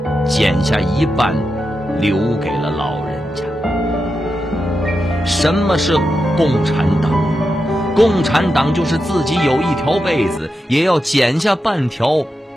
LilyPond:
<<
  \new Staff \with { instrumentName = "Grand piano" } { \time 3/4 \key d \lydian \tempo 4 = 52 << { r2 a''8 r8 | f''8 r8 <d''' bes''' d''''>4 ais''8 r8 | b''8 r4. <e''' b''' d''''>4 | } \\ { fis''16 cis''16 a'16 a,16 cis''16 fis''16 cis''16 a'8 fis''16 cis''16 a'16 | r16 d''16 a'16 f,16 d''16 f''16 d''16 a'16 r16 bis'16 gis'16 dis,16 | r16 d''16 g'16 e,16 d''16 b''16 d''16 g'16 g''16 b''16 d''16 g'16 | } >> }
  \new Staff \with { instrumentName = "Grand piano" } { \clef bass \time 3/4 \key d \lydian d,4. d'8 r4 | bes,,4. d'8 gis,,4 | a,,2. | }
>>